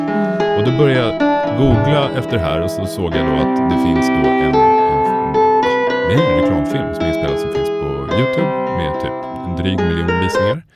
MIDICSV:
0, 0, Header, 1, 2, 480
1, 0, Start_track
1, 0, Key_signature, 0, "major"
1, 0, Tempo, 554017
1, 1256, Time_signature, 3, 2, 24, 8
1, 9136, End_track
2, 0, Start_track
2, 0, Title_t, "Steel-string acoustic guitar"
2, 0, Program_c, 0, 25
2, 0, Note_on_c, 0, 52, 70
2, 0, Note_on_c, 0, 64, 45
2, 65, Note_on_c, 0, 56, 62
2, 345, Note_on_c, 0, 68, 97
2, 564, Note_off_c, 0, 68, 0
2, 580, Note_off_c, 0, 64, 0
2, 580, Note_on_c, 0, 64, 82
2, 800, Note_off_c, 0, 64, 0
2, 820, Note_on_c, 0, 64, 78
2, 1036, Note_off_c, 0, 64, 0
2, 1039, Note_on_c, 0, 62, 81
2, 1227, Note_off_c, 0, 56, 0
2, 1237, Note_off_c, 0, 52, 0
2, 1241, Note_on_c, 0, 52, 66
2, 1267, Note_off_c, 0, 62, 0
2, 1274, Note_on_c, 0, 64, 77
2, 1476, Note_on_c, 0, 56, 52
2, 1503, Note_off_c, 0, 64, 0
2, 1508, Note_on_c, 0, 62, 65
2, 1740, Note_off_c, 0, 62, 0
2, 1754, Note_on_c, 0, 64, 70
2, 1966, Note_off_c, 0, 56, 0
2, 1980, Note_on_c, 0, 56, 39
2, 2451, Note_off_c, 0, 64, 0
2, 2462, Note_on_c, 0, 64, 37
2, 2677, Note_off_c, 0, 56, 0
2, 2695, Note_off_c, 0, 52, 0
2, 2698, Note_on_c, 0, 48, 60
2, 2706, Note_on_c, 0, 55, 39
2, 2715, Note_off_c, 0, 64, 0
2, 2717, Note_on_c, 0, 60, 41
2, 2719, Note_on_c, 0, 64, 42
2, 2723, Note_on_c, 0, 67, 39
2, 2936, Note_off_c, 0, 55, 0
2, 2939, Note_on_c, 0, 55, 54
2, 3208, Note_off_c, 0, 64, 0
2, 3211, Note_on_c, 0, 64, 73
2, 3423, Note_off_c, 0, 67, 0
2, 3427, Note_on_c, 0, 67, 77
2, 3663, Note_off_c, 0, 67, 0
2, 3674, Note_on_c, 0, 67, 80
2, 3910, Note_off_c, 0, 67, 0
2, 3920, Note_off_c, 0, 64, 0
2, 3927, Note_on_c, 0, 69, 86
2, 4115, Note_off_c, 0, 55, 0
2, 4125, Note_off_c, 0, 60, 0
2, 4129, Note_off_c, 0, 48, 0
2, 4140, Note_on_c, 0, 48, 60
2, 4378, Note_on_c, 0, 55, 55
2, 4618, Note_off_c, 0, 69, 0
2, 4628, Note_on_c, 0, 69, 72
2, 4866, Note_off_c, 0, 69, 0
2, 4874, Note_on_c, 0, 71, 83
2, 5072, Note_off_c, 0, 48, 0
2, 5082, Note_on_c, 0, 48, 53
2, 5100, Note_off_c, 0, 71, 0
2, 5110, Note_on_c, 0, 71, 82
2, 5320, Note_off_c, 0, 48, 0
2, 5323, Note_on_c, 0, 50, 57
2, 5344, Note_off_c, 0, 71, 0
2, 5348, Note_on_c, 0, 72, 84
2, 5548, Note_off_c, 0, 55, 0
2, 5562, Note_off_c, 0, 50, 0
2, 5566, Note_on_c, 0, 52, 60
2, 5584, Note_off_c, 0, 72, 0
2, 5806, Note_on_c, 0, 56, 54
2, 6067, Note_on_c, 0, 64, 81
2, 6300, Note_off_c, 0, 64, 0
2, 6307, Note_on_c, 0, 68, 78
2, 6529, Note_off_c, 0, 68, 0
2, 6539, Note_on_c, 0, 68, 85
2, 6977, Note_off_c, 0, 52, 0
2, 6977, Note_off_c, 0, 56, 0
2, 7004, Note_on_c, 0, 48, 61
2, 7016, Note_off_c, 0, 68, 0
2, 7026, Note_on_c, 0, 72, 76
2, 7260, Note_on_c, 0, 55, 58
2, 7508, Note_on_c, 0, 60, 41
2, 7747, Note_on_c, 0, 64, 42
2, 7984, Note_off_c, 0, 64, 0
2, 7994, Note_on_c, 0, 64, 38
2, 8442, Note_off_c, 0, 55, 0
2, 8445, Note_off_c, 0, 60, 0
2, 8445, Note_off_c, 0, 64, 0
2, 8464, Note_off_c, 0, 48, 0
2, 8471, Note_on_c, 0, 56, 60
2, 8475, Note_off_c, 0, 72, 0
2, 8476, Note_on_c, 0, 68, 79
2, 8714, Note_off_c, 0, 68, 0
2, 8735, Note_on_c, 0, 70, 80
2, 8959, Note_off_c, 0, 70, 0
2, 8963, Note_on_c, 0, 72, 98
2, 9136, Note_off_c, 0, 56, 0
2, 9136, Note_off_c, 0, 72, 0
2, 9136, End_track
0, 0, End_of_file